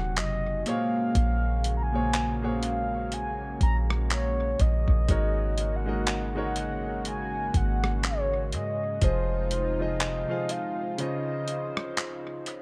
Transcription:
0.00 0.19 D#1 loud
0.00 0.62 C3 medium
0.00 0.23 D#3 medium
0.00 0.62 F#3 medium
0.00 0.23 A#3 medium
0.00 0.62 D#4 medium
0.00 0.67 F#4 medium
0.00 5.04 F#4 medium
0.00 0.68 C5 medium
0.00 0.24 D#5 medium
0.00 0.18 F#5 loud
0.00 0.68 F#5 medium
0.17 0.64 F#1 loud
0.17 0.64 D#5 loud
0.17 clap loud
0.17 closed hi-hat medium
0.65 1.79 A#2 medium
0.65 5.04 C#3 medium
0.65 10.95 G#3 medium
0.65 8.98 A#3 medium
0.65 1.79 A#3 medium
0.65 1.79 G#4 medium
0.65 1.80 C5 medium
0.65 1.80 C#5 medium
0.65 1.72 F5 loud
0.65 closed hi-hat medium
1.15 3.57 A#1 loud
1.15 kick loud
1.15 closed hi-hat medium
1.64 closed hi-hat medium
1.77 1.84 A#5 medium
1.83 2.46 G#5 medium
1.92 2.36 A#2 medium
1.92 2.37 A#3 medium
1.92 2.37 G#4 medium
1.92 2.37 C5 medium
1.92 2.38 C#5 medium
2.13 clap loud
2.13 closed hi-hat medium
2.41 4.16 A#2 medium
2.41 4.16 A#3 medium
2.41 4.17 G#4 medium
2.41 4.17 C5 medium
2.41 4.18 C#5 medium
2.41 2.50 F#5 medium
2.48 3.15 F5 loud
2.63 closed hi-hat medium
3.12 3.62 G#5 loud
3.12 closed hi-hat medium
3.61 4.55 A#1 loud
3.61 3.77 A#5 loud
3.61 kick loud
3.61 closed hi-hat medium
3.90 cross-stick medium
4.10 4.62 C#5 loud
4.10 clap loud
4.10 closed hi-hat medium
4.59 4.87 A#1 loud
4.59 5.78 D#5 loud
4.59 kick medium
4.59 closed hi-hat medium
4.88 5.08 A#1 loud
4.88 kick loud
5.08 7.50 G#1 loud
5.08 8.98 C#3 medium
5.08 5.78 G#3 medium
5.08 5.78 D#4 medium
5.08 8.98 F#4 medium
5.08 5.78 F#4 medium
5.08 5.79 A#4 medium
5.08 5.79 C#5 medium
5.08 kick loud
5.08 closed hi-hat medium
5.58 closed hi-hat medium
5.76 6.41 F#5 medium
5.86 6.29 G#3 medium
5.86 6.30 D#4 medium
5.86 6.30 F#4 medium
5.86 6.31 A#4 medium
5.86 6.31 D#5 medium
6.07 clap loud
6.07 closed hi-hat medium
6.35 8.10 G#3 medium
6.35 8.10 D#4 medium
6.35 8.10 F#4 medium
6.35 8.11 A#4 medium
6.35 8.11 C#5 medium
6.42 7.02 F#5 loud
6.56 closed hi-hat medium
7.05 7.58 G#5 loud
7.05 closed hi-hat medium
7.54 8.54 G#1 loud
7.54 8.05 F#5 loud
7.54 kick loud
7.54 closed hi-hat medium
7.84 cross-stick medium
8.03 8.51 C#5 loud
8.03 clap loud
8.03 closed hi-hat medium
8.52 9.00 G#2 loud
8.52 9.05 D#5 medium
8.52 closed hi-hat medium
9.01 10.25 F1 loud
9.01 10.97 C3 medium
9.01 9.71 F3 medium
9.01 12.61 D#4 medium
9.01 9.71 F4 medium
9.01 12.61 F4 medium
9.01 9.72 G#4 medium
9.01 9.72 C5 medium
9.01 9.83 C5 loud
9.01 9.72 D#5 medium
9.01 kick loud
9.01 closed hi-hat medium
9.51 closed hi-hat medium
9.79 10.23 F3 medium
9.79 10.23 F4 medium
9.79 10.24 G#4 medium
9.79 10.24 C5 medium
9.79 10.53 D#5 medium
9.79 10.24 D#5 medium
10.00 clap loud
10.00 closed hi-hat medium
10.28 10.98 F3 medium
10.28 10.98 F4 medium
10.28 10.99 G#4 medium
10.28 10.98 C5 medium
10.28 11.00 F5 medium
10.49 11.00 F5 medium
10.49 closed hi-hat medium
10.98 12.61 C#3 medium
10.98 12.61 C#4 medium
10.98 12.61 F4 medium
10.98 12.61 C5 medium
10.98 12.43 D#5 medium
10.98 12.61 D#5 medium
10.98 closed hi-hat medium
11.48 closed hi-hat medium
11.77 cross-stick medium
11.97 clap loud
11.97 closed hi-hat medium
12.46 closed hi-hat medium

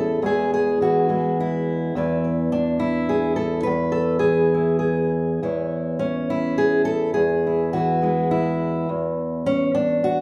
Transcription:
0.00 0.22 E2 medium
0.00 0.22 G#3 soft
0.00 0.21 E4 medium
0.00 0.22 A4 medium
0.22 1.95 E2 medium
0.22 0.81 E3 soft
0.22 1.08 G#3 soft
0.22 1.09 E4 soft
0.22 0.52 G#4 medium
0.54 0.81 G#4 medium
0.81 1.96 E3 medium
0.81 1.95 F#4 medium
1.09 1.94 G#3 soft
1.09 1.40 E4 soft
1.40 1.96 E4 medium
1.95 3.66 E2 medium
1.95 2.52 E3 soft
1.95 2.80 E4 soft
1.95 2.23 D5 soft
2.24 2.79 D5 soft
2.52 3.38 D4 medium
2.80 3.63 E4 medium
3.09 3.36 G#4 medium
3.36 3.66 A4 medium
3.63 5.42 E2 medium
3.63 4.51 B4 medium
3.92 4.19 A4 medium
4.19 5.43 E3 medium
4.19 4.78 G#4 medium
4.54 5.43 E4 soft
4.79 5.40 G#4 medium
5.42 7.15 E2 medium
5.42 5.99 E3 soft
5.42 6.30 E4 soft
5.42 6.30 C#5 soft
5.99 6.86 C#4 medium
6.30 7.16 E4 medium
6.58 6.85 G#4 medium
6.85 7.13 A4 medium
7.14 8.89 E2 medium
7.14 7.72 G#4 medium
7.47 8.03 E4 soft
7.73 9.46 E3 medium
7.73 8.87 F#4 medium
8.02 8.88 G#3 soft
8.02 8.31 E4 soft
8.31 8.88 E4 medium
8.89 10.22 E2 medium
9.46 9.74 C#4 medium
9.75 10.22 D4 medium
10.04 10.22 F#4 medium

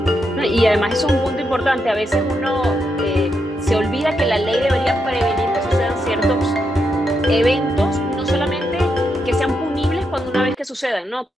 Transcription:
0.00 0.11 G2 medium
0.00 0.11 D3 medium
0.00 0.11 G3 medium
0.00 0.29 C5 medium
0.00 0.71 F5 medium
0.06 2.17 F3 medium
0.06 0.42 A4 medium
0.06 1.17 D5 medium
0.06 djembe slap soft
0.06 djembe bass medium
0.23 1.15 B4 medium
0.23 djembe slap medium
0.23 djembe tone medium
0.42 0.59 G4 medium
0.49 djembe slap soft
0.49 djembe tone medium
0.57 1.09 C4 medium
0.57 1.60 F4 medium
0.57 0.90 A4 medium
0.57 djembe slap medium
0.57 djembe bass medium
0.66 djembe slap soft
0.74 2.06 A4 medium
0.74 djembe tone medium
0.91 1.08 B4 medium
0.91 djembe slap medium
1.00 djembe slap soft
1.00 djembe tone medium
1.09 2.87 C4 medium
1.09 1.74 C5 loud
1.09 djembe bass medium
1.26 2.30 C5 medium
1.26 djembe slap medium
1.26 djembe tone medium
1.44 djembe slap soft
1.53 djembe tone soft
1.61 2.19 F4 medium
1.61 djembe bass soft
1.78 2.12 E5 medium
1.78 djembe slap soft
1.95 djembe slap soft
2.12 4.23 G2 medium
2.12 2.48 D5 loud
2.12 3.16 E5 medium
2.12 djembe bass medium
2.30 2.87 C5 medium
2.30 djembe slap medium
2.30 djembe tone medium
2.46 2.62 B4 medium
2.56 djembe tone medium
2.63 3.14 D3 medium
2.63 4.05 G4 medium
2.63 2.99 B4 medium
2.63 djembe slap medium
2.63 djembe bass medium
2.72 djembe slap soft
2.80 3.39 B4 medium
2.80 djembe slap soft
2.80 djembe tone medium
2.98 3.16 A4 medium
2.98 djembe slap medium
3.06 djembe tone medium
3.15 4.23 D3 medium
3.15 3.52 G4 medium
3.15 djembe bass medium
3.32 4.52 C5 medium
3.32 djembe slap medium
3.32 djembe tone medium
3.58 djembe tone soft
3.67 4.23 G3 medium
3.67 djembe slap medium
3.67 djembe bass medium
3.84 4.44 F5 medium
3.84 djembe tone medium
4.01 djembe slap medium
4.10 4.18 E5 medium
4.10 djembe tone soft
4.18 6.29 F3 medium
4.18 4.54 D5 loud
4.18 djembe bass medium
4.35 4.78 G5 medium
4.35 djembe tone medium
4.44 4.61 F5 medium
4.53 4.69 C5 medium
4.53 4.76 E5 medium
4.61 4.70 F5 medium
4.61 djembe tone medium
4.70 5.19 C4 medium
4.70 4.77 C5 medium
4.70 4.87 F5 medium
4.70 djembe slap medium
4.70 djembe bass medium
4.78 5.72 G5 medium
4.78 djembe slap soft
4.87 5.15 E5 loud
4.87 5.88 F5 medium
4.87 djembe slap soft
4.87 djembe tone medium
4.96 6.07 D5 medium
5.04 5.21 C5 medium
5.12 5.38 B4 medium
5.12 5.22 G5 medium
5.12 djembe tone medium
5.21 6.99 C4 medium
5.21 5.45 C5 medium
5.21 5.53 F5 loud
5.21 djembe bass medium
5.30 5.55 A4 medium
5.37 6.47 B4 medium
5.37 djembe slap medium
5.37 djembe tone medium
5.47 5.73 G4 medium
5.55 6.88 A4 medium
5.55 5.73 D5 medium
5.64 5.73 F4 medium
5.64 djembe tone medium
5.71 5.90 F4 medium
5.71 6.75 G4 medium
5.71 6.08 C5 medium
5.71 djembe slap medium
5.71 djembe bass medium
5.82 6.06 E4 medium
5.90 6.12 F4 medium
5.90 djembe tone medium
5.99 7.67 D4 medium
6.06 7.63 E4 medium
6.06 djembe slap medium
6.15 7.67 F4 medium
6.15 djembe tone soft
6.22 8.35 G2 medium
6.22 6.58 D5 loud
6.22 7.27 E5 medium
6.22 djembe bass medium
6.41 6.99 C5 medium
6.41 djembe slap medium
6.41 djembe tone medium
6.56 7.10 E5 medium
6.75 7.26 D3 medium
6.75 8.17 G4 medium
6.75 djembe slap medium
6.75 djembe bass medium
6.84 djembe slap soft
6.93 7.49 B4 medium
6.93 djembe slap soft
6.93 djembe tone medium
7.07 7.26 D5 medium
7.07 djembe slap medium
7.19 djembe tone medium
7.24 8.35 D3 medium
7.24 8.07 B4 loud
7.24 djembe bass medium
7.43 8.52 C4 medium
7.43 djembe slap medium
7.43 djembe tone medium
7.70 djembe tone medium
7.78 8.35 G3 medium
7.78 djembe slap medium
7.78 djembe bass medium
7.95 8.95 F5 medium
7.95 djembe tone medium
8.13 djembe slap medium
8.21 djembe tone soft
8.28 10.40 F3 medium
8.28 8.64 C5 medium
8.28 9.40 D5 medium
8.28 djembe bass medium
8.46 9.37 B4 medium
8.46 djembe slap medium
8.46 djembe tone medium
8.61 8.80 B4 medium
8.72 djembe tone medium
8.79 9.31 C4 medium
8.79 9.83 F4 medium
8.79 8.96 A4 medium
8.79 djembe slap medium
8.79 djembe bass medium
8.97 10.29 A4 medium
8.97 9.32 B4 medium
8.97 djembe slap soft
8.97 djembe tone medium
9.06 djembe slap soft
9.15 djembe slap medium
9.23 djembe tone medium
9.31 10.54 C4 medium
9.31 10.13 A4 medium
9.31 djembe bass medium
9.49 10.51 B4 medium
9.49 djembe slap medium
9.49 djembe tone medium
9.75 djembe slap soft
9.75 djembe tone medium
9.83 10.54 F4 medium
9.83 djembe slap medium
9.83 djembe bass medium
10.01 djembe slap soft
10.01 djembe tone medium
10.09 djembe slap soft
10.17 djembe slap medium
10.26 djembe tone medium
10.34 10.54 G2 medium
10.34 10.54 B4 loud
10.34 10.54 D5 medium
10.51 10.54 B4 medium

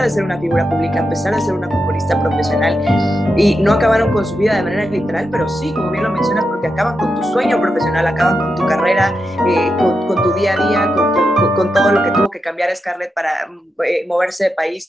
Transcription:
0.00 0.49 D1 soft
0.00 0.48 D2 soft
0.00 0.10 F#3 soft
0.00 0.11 A3 soft
0.00 0.12 D4 soft
0.00 0.31 D5 soft
0.00 0.13 D#5 medium
0.10 0.49 F#3 soft
0.10 0.49 A3 soft
0.10 0.49 D4 soft
0.51 1.69 G1 soft
0.51 1.69 G2 soft
0.51 0.72 G5 medium
0.71 0.93 F5 medium
0.93 1.30 A#3 soft
0.93 1.31 D4 soft
0.93 1.34 G5 medium
1.32 1.69 A#3 soft
1.32 1.69 D4 soft
1.32 1.72 A#5 medium
1.71 2.84 F#1 soft
1.71 2.84 F#2 soft
1.71 2.11 A5 medium
2.10 2.46 A3 soft
2.10 2.47 C4 soft
2.10 2.47 D4 soft
2.10 2.31 G5 medium
2.31 2.44 F#5 medium
2.45 2.51 D#5 medium
2.50 2.84 A3 soft
2.50 2.85 C4 soft
2.50 2.85 D4 soft
2.50 2.87 D5 medium
2.87 3.25 G1 soft
2.87 3.24 G2 medium
2.87 3.22 G3 soft
2.87 3.22 A#3 soft
2.87 3.23 D4 soft
2.87 3.25 F5 medium
3.25 3.65 D#1 soft
3.25 3.66 D#2 soft
3.25 3.63 G3 soft
3.25 3.63 C4 soft
3.25 3.66 D#5 medium
3.65 4.07 D1 soft
3.65 4.07 D2 soft
3.65 4.04 F#3 soft
3.65 4.04 C4 soft
3.65 4.04 D4 soft
3.65 4.07 D5 medium
4.04 5.32 G1 soft
4.04 5.32 G2 soft
4.04 4.49 C5 medium
4.50 4.91 G3 soft
4.50 4.91 A#3 soft
4.50 4.91 D4 soft
4.50 5.15 A#4 soft
4.96 5.33 G3 soft
4.96 5.34 A#3 soft
4.96 5.34 D4 soft
5.33 5.76 D#2 soft
5.33 5.74 A#4 medium
5.33 5.77 A#5 medium
5.76 6.15 F#3 soft
5.76 6.15 A#3 soft
5.76 6.16 D#4 soft
5.76 5.97 D#5 medium
5.76 5.98 D#6 medium
5.97 6.18 C#5 soft
5.97 6.19 C#6 medium
6.18 6.55 F#3 soft
6.18 6.56 A#3 soft
6.18 6.56 D#4 soft
6.18 6.38 B4 medium
6.18 6.39 B5 medium
6.38 6.97 A#4 soft
6.38 7.00 A#5 medium
6.62 7.01 D#2 soft
6.99 7.38 G#3 soft
6.99 7.38 A#3 soft
6.99 7.39 D4 soft
6.99 7.20 G#4 medium
6.99 7.21 G#5 medium
7.21 7.41 F#4 soft
7.21 7.42 F#5 medium
7.43 7.79 G#3 soft
7.43 7.79 A#3 soft
7.43 7.79 D4 soft
7.43 7.50 F5 medium
7.50 7.57 D#5 soft
7.50 7.81 F5 medium
7.55 7.80 F4 soft
7.80 8.21 D#2 soft
7.80 8.19 A#4 medium
7.80 8.22 A#5 medium
8.20 8.58 F#3 soft
8.20 8.58 A#3 soft
8.20 8.58 D#4 soft
8.20 8.41 F5 medium
8.20 8.41 F6 medium
8.40 8.60 D#5 soft
8.40 8.61 D#6 medium
8.60 8.97 F#3 soft
8.60 8.97 A#3 soft
8.60 8.98 D#4 soft
8.60 8.80 C#5 medium
8.60 8.81 C#6 medium
8.79 9.35 B4 medium
8.79 9.39 B5 medium
8.99 9.38 F#2 medium
9.38 9.76 F#3 soft
9.38 9.76 A#3 soft
9.38 9.76 D#4 soft
9.38 9.59 A#4 medium
9.38 9.59 A#5 medium
9.56 9.77 G#4 medium
9.56 9.78 G#5 medium
9.78 10.14 F#3 soft
9.78 10.15 A#3 soft
9.78 10.15 D#4 medium
9.78 10.15 F#4 medium
9.78 10.18 F#5 medium
10.17 10.57 F#2 medium
10.17 10.55 D5 medium
10.17 10.57 D6 medium
10.56 10.95 A3 soft
10.56 10.95 D4 medium
10.56 10.78 F#5 medium
10.56 10.78 F#6 medium
10.76 10.96 D#5 medium
10.76 10.97 D#6 medium
10.97 11.33 A3 medium
10.97 11.34 D4 medium
10.97 11.17 D5 medium
10.97 11.18 D6 medium
11.16 11.36 C5 medium
11.16 11.36 C6 medium
11.36 11.76 G2 medium
11.36 11.74 D5 medium
11.36 11.77 D6 medium
11.76 12.14 G3 soft
11.76 12.15 A#3 medium
11.76 12.15 D4 soft
11.76 11.96 G5 medium
11.76 11.97 G6 medium
11.95 12.15 F5 medium
11.95 12.17 F6 medium
12.15 12.26 G3 soft
12.15 12.26 A#3 medium
12.15 12.26 D4 medium
12.15 12.26 D#5 medium
12.15 12.26 D#6 loud

